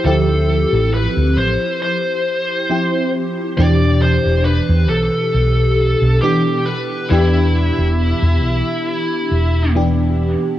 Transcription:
X:1
M:4/4
L:1/16
Q:1/4=68
K:Ephr
V:1 name="Lead electric guitar"
A4 B2 c2 c6 z2 | d2 c2 B2 A6 G2 B2 | E12 z4 |]
V:2 name="FM electric piano"
[F,CEG]12 [F,CEG]4 | [B,,E,DG]12 [E,B,DG]4 | [E,B,DG]12 [E,B,DG]4 |]
V:3 name="Fingered electric bass" clef=bass
D,,3 A,,,2 D,, A,,, z8 z | E,,3 E,,,2 E,, B,,, z B,,,3 B,,, z4 | E,,3 E,,,2 E,, B,,, z3 E,,,4- E,,, z |]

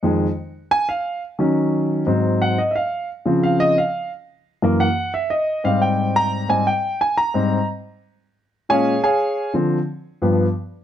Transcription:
X:1
M:4/4
L:1/8
Q:1/4=176
K:Ab
V:1 name="Grand piano"
z4 a f2 z | z6 _g e | [_f=f]2 z2 f e f2 | z4 _g2 _f e- |
e f g2 b2 a g- | g a b3 z3 | z3 [Adfa]2 [Adfa]3 | z8 |]
V:2 name="Grand piano" clef=bass
[F,,E,A,] z6 z | [E,_G,D]4 [A,,G,C]3 z | z3 [D,F,C]3 z2 | z3 [_G,,_F,B,] z4 |
z [A,,G,C]4- [A,,G,C] [A,,G,C] z | z3 [A,,G,C] z4 | z3 [B,,A,D] z4 | [=D,F,C] z3 [G,,F,=B,] z3 |]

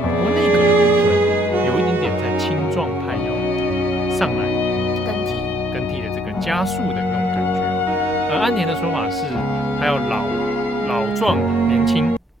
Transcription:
X:1
M:3/4
L:1/16
Q:1/4=60
K:B
V:1 name="Violin"
=d4 B4 A4 | d4 d8 | [K:F#] f12 | e8 c4 |]
V:2 name="Cello"
_A6 F2 D2 C2 | C4 B,4 z4 | [K:F#] F,6 D2 C4 | B,6 G,2 A,4 |]
V:3 name="Grand piano"
=F,, =D =F, _A ^F,, ^D ^F, F F,, C C, F | B,,, D F,, F B,,, D F,, F B,,, D F,, F | [K:F#] [F,,,F,,]4 [CFA]4 [CFA]4 | [C,,C,]4 [CEG]4 [F,,,F,,CFA]4 |]
V:4 name="Viola"
_C2 A,2 G,4 F,4 | F,8- F,2 z2 | [K:F#] A12 | G8 A4 |]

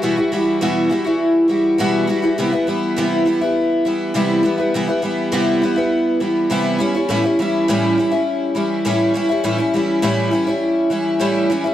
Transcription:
X:1
M:4/4
L:1/16
Q:1/4=102
K:Amix
V:1 name="Twelve-string acoustic guitar" clef=bass
[E,,B,,E,G,EF] [E,G,EF] [E,G,EF]2 [E,,B,,E,G,EF]2 [E,G,EF] [E,G,EF]3 [E,G,EF]2 [E,,B,,E,G,EF]2 [E,G,EF] [E,G,EF] | [=C,E,G,B,E] [G,B,E] [E,G,B,E]2 [C,E,G,B,E]2 [E,G,B,E] [G,B,E]3 [E,G,B,E]2 [C,E,G,B,E]2 [E,G,B,E] [G,B,E] | [=C,E,G,B,E] [G,B,E] [E,G,B,E]2 [C,E,G,B,E]2 [E,G,B,E] [G,B,E]3 [E,G,B,E]2 [C,E,G,B,E]2 [E,G,^CE] [G,CE] | [A,,E,G,CE] [G,CE] [E,G,CE]2 [A,,E,G,CE]2 [E,G,CE] [G,CE]3 [E,G,CE]2 [A,,E,G,CE]2 [E,G,CE] [G,CE] |
[A,,E,G,CE] [G,CE] [E,G,CE]2 [A,,E,G,CE]2 [E,G,CE] [G,CE]3 [E,G,CE]2 [A,,E,G,CE]2 [E,G,CE] [G,CE] |]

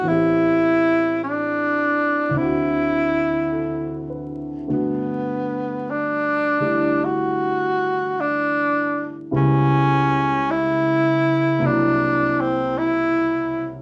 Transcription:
X:1
M:4/4
L:1/16
Q:"Swing" 1/4=52
K:Dmix
V:1 name="Tenor saxophone"
E4 D4 E6 z2 | [K:G] B,4 D4 F4 D3 z | ^C4 E4 D2 =C2 E3 z |]
V:2 name="Grand piano"
z12 A2 B2- | [K:G] B z12 z3 | z16 |]
V:3 name="Grand piano"
[A,,E,B,CG]8 [D,,D,CEF]8 | [K:G] [G,,D,A,B,F]6 [D,G,A,E]8- [D,G,A,E]2 | [^C,,^C,G,B,E]8 [=C,,=C,F,_B,E]8 |]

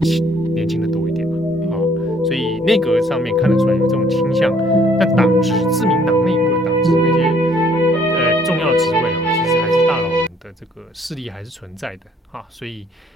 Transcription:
X:1
M:4/4
L:1/16
Q:1/4=140
K:Em
V:1 name="Violin section"
B3 A B2 A2 B2 ^d6 | B3 A B2 A2 B2 B4 B2 | c3 B c2 B2 c2 e6 | B3 A B2 A2 B2 B4 B2 |
B3 A B2 A2 B2 ^d6 | B3 A B2 A2 B2 B4 B2 |]
V:2 name="Synth keys"
[E,EGB]16- | [E,EGB]16 | [C,G,Ec]12 [C,G,Ec]4 | [B,,F,^DB]16 |
[E,EGB]16- | [E,EGB]16 |]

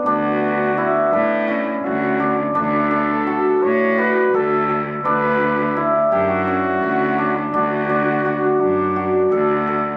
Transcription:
X:1
M:7/8
L:1/16
Q:1/4=84
K:D
V:1 name="Flugelhorn"
F6 D2 E2 F3 z | A6 c2 B2 A3 z | B4 z2 G F6 D | F6 D4 D3 z |]
V:2 name="Hammered dulcimer"
D4 E2 D2 C4 D2 | D2 D2 F4 F2 A2 A2 | D4 E2 D2 C4 D2 | D2 D2 F4 F2 A2 A2 |]
V:3 name="Cello" clef=bass
D,,6 A,,4 D,,4 | D,,6 A,,4 D,,4 | D,,6 F,,4 D,,4 | D,,6 F,,4 D,,4 |]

